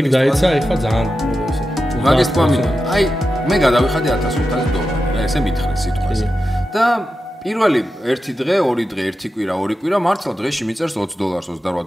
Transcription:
0.33 E3 F#5, kick, closed hi-hat, riser
0.47 closed hi-hat
0.61 F#1 A3, closed hi-hat
0.76 closed hi-hat
0.90 E3 A5, kick, closed hi-hat
1.05 closed hi-hat
1.19 F#1 C#4, closed hi-hat
1.34 closed hi-hat
1.47 D#3 G#5, kick, closed hi-hat
1.63 closed hi-hat
1.76 F#1 D#4 F#5, closed hi-hat
1.91 closed hi-hat
2.06 D#3, kick, closed hi-hat
2.20 closed hi-hat
2.34 F#2 B3 D#5, closed hi-hat
2.49 closed hi-hat
2.63 E3 E5, kick, closed hi-hat
2.78 closed hi-hat
2.92 E1 E4, closed hi-hat
3.07 closed hi-hat
3.20 E3 F#5, kick, closed hi-hat
3.36 closed hi-hat
3.50 E1 F#4, closed hi-hat
3.64 closed hi-hat
3.79 D#3, kick, closed hi-hat
3.93 closed hi-hat
4.08 G#1 B3, closed hi-hat
4.22 closed hi-hat
4.36 D#3, kick, closed hi-hat
4.51 closed hi-hat
4.66 F#1 E3 F#5, kick

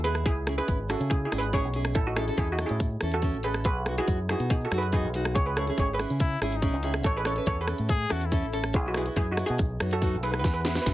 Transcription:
Already playing: D#2
0.04 B3 E4 G#4 B4, closed hi-hat, shaker
0.15 cross-stick, closed hi-hat, shaker
0.25 C#2 E4 G#4, kick, closed hi-hat, shaker
0.47 C#4 E4 G#4, cross-stick, closed hi-hat, shaker
0.58 C#4 E4 G#4 B4, closed hi-hat
0.68 G#1, kick, closed hi-hat, shaker
0.89 C#4 E4 F#4 G#4 A4, cross-stick, closed hi-hat, shaker
1.00 C#3, closed hi-hat
1.10 E4 G#4, kick, closed hi-hat, shaker
1.25 E4 G#4
1.32 G#1 C#4 E4 G#4, cross-stick, closed hi-hat, shaker
1.38 G#4 B4
1.43 closed hi-hat
1.53 C#4 E4 G#4 C#5, kick, closed hi-hat, shaker
1.64 B1, shaker
1.74 C#4 E4 G#4, closed hi-hat, shaker
1.85 cross-stick, closed hi-hat, shaker
1.94 A1 E4 A4, kick, closed hi-hat, shaker
2.07 D#4 F#4
2.16 C#4 E4 G#4 A4, cross-stick, closed hi-hat, shaker
2.28 C#4 E4 A4, closed hi-hat
2.37 E2 E4 G#4, kick, closed hi-hat, shaker
2.52 D#4 F#4
2.58 C#4 E4 A4, cross-stick, closed hi-hat, shaker
2.66 E4 G#4, closed hi-hat
2.70 A2
2.80 kick, closed hi-hat, shaker
3.01 E2 C#4 E4 A4, cross-stick, closed hi-hat, shaker
3.12 F#4 A4, closed hi-hat
3.22 C#4 E4 A4, kick, closed hi-hat, shaker
3.33 A1, shaker
3.43 C#4 E4 G#4 A4 B4, closed hi-hat, shaker
3.54 cross-stick, closed hi-hat, shaker
3.64 B1 G#4 B4, kick, closed hi-hat, shaker
3.75 shaker
3.86 B3 D#4 F#4, cross-stick, closed hi-hat
3.98 B3 D#4 E4 F#4 G#4, closed hi-hat, shaker
4.08 F#2, kick, closed hi-hat, shaker
4.29 B3 D#4 E4 F#4 G#4, cross-stick, closed hi-hat, shaker
4.40 B2, closed hi-hat, shaker
4.50 D#4 G#4, kick, closed hi-hat, shaker
4.61 shaker
4.65 F#4 A4
4.71 F#2 B3 D#4 F#4, cross-stick, closed hi-hat, shaker
4.78 G#4 B4
4.82 closed hi-hat, shaker
4.92 B3 D#4 F#4 G#4, kick, closed hi-hat, shaker
5.03 B1, shaker
5.14 B3 D#4 F#4, closed hi-hat, shaker
5.25 cross-stick, closed hi-hat, shaker
5.35 C#2 G#4 C#5, kick, closed hi-hat, shaker
5.46 G#4 B4
5.56 C#4 E4 G#4 A4 C#5, cross-stick, closed hi-hat, shaker
5.67 C#4 E4 G#4, closed hi-hat
5.78 G#1 G#4 C#5, kick, closed hi-hat, shaker
5.93 G#4 B4
5.99 C#4 E4 G#4, cross-stick, closed hi-hat, shaker
6.10 C#3, closed hi-hat
6.20 E4, kick, closed hi-hat, shaker
6.41 G#1 C#4 E4 G#4, cross-stick, closed hi-hat, shaker
6.52 D#4, closed hi-hat
6.62 C#4 E4 G#4, kick, closed hi-hat, shaker
6.73 C#2, shaker
6.83 C#4 E4 G#4, closed hi-hat, shaker
6.94 cross-stick, closed hi-hat, shaker
7.04 A1 A4 C#5, kick, closed hi-hat, shaker
7.17 G#4 B4
7.25 C#4 E4 A4 C#5, cross-stick, closed hi-hat, shaker
7.36 C#4 E4 B4, closed hi-hat
7.46 E2 A4 C#5, kick, closed hi-hat, shaker
7.61 G#4 B4
7.67 C#4 E4 A4, cross-stick, closed hi-hat, shaker
7.78 A2, closed hi-hat
7.89 G#4, kick, closed hi-hat, shaker
8.09 E2 C#4 E4 F#4 A4, cross-stick, closed hi-hat, shaker
8.21 closed hi-hat
8.26 E4
8.32 C#4 E4 A4, kick, closed hi-hat, shaker
8.44 A1, shaker
8.53 C#4 E4 A4, closed hi-hat, shaker
8.64 cross-stick, closed hi-hat, shaker
8.73 B1 E4 G#4, kick, closed hi-hat, shaker
8.86 D#4 F#4
8.94 B3 E4 F#4 G#4, cross-stick, closed hi-hat, shaker
9.06 B3 E4 F#4, closed hi-hat
9.16 F#2 E4 G#4, kick, closed hi-hat, shaker
9.31 D#4 F#4
9.37 B3 E4 F#4, cross-stick, closed hi-hat, shaker
9.46 B2 D#4 G#4, closed hi-hat
9.58 B1, kick, closed hi-hat, shaker
9.80 F#2 B3 D#4 F#4, cross-stick, closed hi-hat, shaker
9.91 F#4 A4, closed hi-hat
10.02 B3 D#4 F#4, kick, closed hi-hat, shaker
10.13 B1, shaker
10.23 B3 D#4 G#4 B4, closed hi-hat, shaker
10.31 B4, cross-stick, closed hi-hat, shaker
10.39 B4
10.44 E2 B4, kick, snare, closed hi-hat, shaker
10.54 B4, shaker
10.61 B4, shaker
10.65 B3 E4 G#4 B4, snare, closed hi-hat
10.75 B3 E4 F#4 B4, snare, closed hi-hat
10.82 B4
10.86 B1, kick, snare, closed hi-hat, shaker

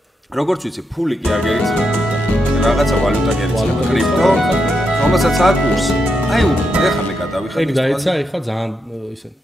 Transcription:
1.25 E2 B2 G#3 B3 E4 D#5, high bongo, high conga, long guiro, maracas
1.42 B4 E5, high bongo, maracas
1.59 B2 D#3 G#3 B3 E4 F#5, high bongo, high conga, short guiro, maracas
1.76 A1 G#3 B3 E4 G#4 E5, high bongo, high conga, short guiro, maracas
1.93 E4, muted nylon-string guitar stroke, high bongo, high conga, long guiro, maracas
2.11 G#4, high conga, maracas
2.28 F#1 E3 G#3 C#4 E4 C#5, high bongo, low bongo, high conga, short guiro, maracas
2.45 G#3 C#4 E4, high bongo, high conga, short guiro, maracas
2.62 C#3 E3 A3 C#4 F#4 C#5, high bongo, high conga, long guiro, maracas
2.80 A4 E5, high bongo, high conga, maracas
2.96 C#3 E3 A3 C#4 F#4, high bongo, high conga, short guiro, maracas
3.14 B1 A3 C#4 F#4 A4, high conga, short guiro, maracas
3.31 F#4, muted nylon-string guitar stroke, high bongo, high conga, long guiro, maracas
3.48 A4, high conga, maracas
3.65 E2 B2 D#3 A3 B3 F#4, high bongo, low bongo, high conga, short guiro, maracas
3.82 A3 B3 F#4 G#4, high bongo, high conga, short guiro, maracas
3.99 B2 G#3 B3 E4 D#5, high bongo, high conga, long guiro, maracas
4.17 B4 E5, high bongo, high conga, maracas
4.34 B2 D#3 G#3 B3 E4 F#5, high bongo, high conga, short guiro, maracas
4.51 A1 G#3 B3 E4 G#4 E5, high bongo, high conga, short guiro, maracas
4.68 E4 F#5, muted nylon-string guitar stroke, high bongo, long guiro, maracas
4.86 G#4 E5, high conga, maracas
5.03 F#1 E3 G#3 C#4 E4, high bongo, low bongo, high conga, short guiro, maracas
5.20 G#3 C#4 E4 F#5, high bongo, high conga, short guiro, maracas
5.37 C#3 E3 A3 C#4 F#4, high bongo, high conga, long guiro, maracas
5.55 A4 E5, high bongo, high conga, maracas
5.71 C#3 E3 A3 C#4 F#4, high bongo, high conga, short guiro, maracas
5.88 B1 A3 C#4 F#4 A4 E5, high bongo, short guiro, maracas
6.06 F#4 D#5, muted nylon-string guitar stroke, high conga, long guiro, maracas
6.22 A4, low bongo, high conga, maracas
6.40 E2 B2 D#3 A3 B3 F#4, low bongo, short guiro, maracas
6.57 A3 B3 F#4 G#4, low bongo, low conga, short guiro, maracas
6.74 E2 B2 D#3 G#3 B3 E4 B4 D#5 E5, low bongo, low conga, long guiro, maracas

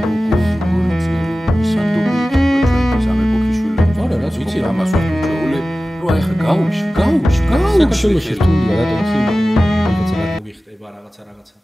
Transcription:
0.03 A3, tombak tek, frame drum
0.31 E2 G#3, frame drum, tombak dum
0.61 F#3, tombak tek, frame drum
0.90 E3, tombak ka
1.47 E3 A3, frame drum, tombak dum
1.76 G#3
2.06 B3, tombak ka
2.20 tombak ka
2.33 E2 C#4, tombak tek, frame drum
2.63 B1 B3, frame drum, tombak dum
2.92 A3, tombak tek, frame drum
3.21 tombak ka
3.78 E2 G#3, frame drum, tombak dum
3.87 G#3
3.95 G#3
4.02 G#3
4.09 G#3
4.16 G#3
4.24 G#3
4.32 G#3
4.37 G#3, tombak ka
4.47 G#3, tombak ka
4.65 F#3, tombak tek, frame drum
4.93 E2 E3, frame drum, tombak dum
5.10 D#3
5.23 tombak tek, frame drum
5.52 E3, tombak ka
6.09 E3 F#3, frame drum, tombak dum
6.39 E3, tombak ka
6.53 tombak ka
6.67 G#3, tombak ka
6.96 E2 G#3, tombak tek, frame drum
7.10 F#3
7.25 B1 E3, frame drum, tombak dum
7.40 tombak ka
7.53 tombak tek, frame drum
8.39 E2 F#3 F#4, frame drum, tombak dum
8.69 E3 E4
8.99 G#3 G#4, tombak ka
9.27 A3 A4, tombak tek, frame drum
9.56 E2 G#3 G#4, frame drum, tombak dum
9.85 F#3 F#4, tombak tek, frame drum
10.14 E3 E4, tombak ka

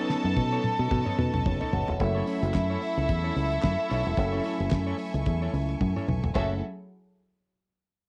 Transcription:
Already playing: F#3 B3 C#4 D#4 A4 B4 D#5 A5 C#6
0.09 B3 D#4 A4 C#5, snare
0.24 F#2, muted clean electric guitar stroke
0.37 B2, muted clean electric guitar stroke, kick, high tom
0.52 B3 D#4 A4 C#5
0.64 muted clean electric guitar stroke, high tom
0.79 B2, muted clean electric guitar stroke
0.91 B2, muted clean electric guitar stroke, kick, mid tom
1.05 B3 D#4 A4 C#5, mid tom
1.18 B2 B4, muted clean electric guitar stroke, mid tom
1.34 B1, muted clean electric guitar stroke, mid tom
1.46 F#1 C#5, muted clean electric guitar stroke, kick, mid tom
1.61 B3 D#4 A4 C#5 D#5, floor tom
1.73 F#1 F#5, muted clean electric guitar stroke, floor tom
1.88 E1, muted clean electric guitar stroke, floor tom
2.00 F#1 F#3 A3 C#4 E4 A4 E5 F#5 C#6, muted clean electric guitar stroke, kick, closed hi-hat
2.15 C#4 E4 A4 C#5
2.27 C#4 E4 A4 C#5, open hi-hat
2.43 F#1, muted clean electric guitar stroke, closed hi-hat
2.54 F#2, muted clean electric guitar stroke, kick, snare, clap, closed hi-hat
2.70 C#4 E4 A4 C#5
2.82 muted clean electric guitar stroke, open hi-hat
2.97 C#2, muted clean electric guitar stroke, closed hi-hat
3.09 E2, muted clean electric guitar stroke, kick, closed hi-hat
3.24 C#4 E4 A4 C#5
3.36 C#2, muted clean electric guitar stroke, open hi-hat
3.51 muted clean electric guitar stroke, closed hi-hat
3.62 F#2, muted clean electric guitar stroke, kick, snare, clap, closed hi-hat
3.79 muted clean electric guitar stroke
3.89 B1 C#4 E4 A4 C#5, open hi-hat
4.05 E1, muted clean electric guitar stroke, closed hi-hat
4.17 F#1 F#3 A3 C#4 E4 A4 G#5, muted clean electric guitar stroke, kick, closed hi-hat
4.32 C#4 E4 A4 C#5
4.44 C#4 E4 A4 C#5, open hi-hat
4.59 F#1, muted clean electric guitar stroke, closed hi-hat
4.71 F#2, muted clean electric guitar stroke, kick, snare, clap, closed hi-hat
4.87 C#4 E4 A4 C#5
4.98 muted clean electric guitar stroke, open hi-hat
5.14 C#2, muted clean electric guitar stroke, closed hi-hat
5.26 E2, muted clean electric guitar stroke, kick, closed hi-hat
5.42 C#4 E4 A4 C#5
5.53 C#2, muted clean electric guitar stroke, open hi-hat
5.69 muted clean electric guitar stroke, closed hi-hat
5.81 F#2, muted clean electric guitar stroke, kick, high tom
5.96 C#4 E4 A4 C#5, mid tom
6.08 B1, muted clean electric guitar stroke, mid tom
6.24 E1, muted clean electric guitar stroke, floor tom
6.34 F#1 F#3 A3 C#4 E4 F#4 G#4 A4 C#5 E5 F#5, kick, floor tom

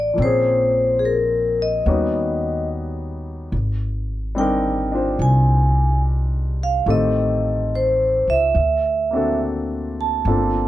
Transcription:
Already playing: A1 E3 F3 A3 C4 G4 D5
0.14 F3 A#3
0.18 A#1 C4
0.22 C#4 G#4 C5
0.99 G#4
1.05 A#4
1.62 D#5
1.86 D#2 G3 B3 C#4 D#4 F#4
3.52 G#1
4.35 G3 C4 D4 G5
4.39 D#4 A#4
4.92 D4 F4 C5
5.19 C2 G#5
6.63 F5
6.86 A1 D#3 A3 C4 G4 A4
6.90 D#5
7.75 C5
8.27 C#2 E5
8.55 D2
9.11 A#3 C4 D4 F#4
9.16 A4
10.01 A5
10.25 G1 A#3 C4 D4 F4 A4

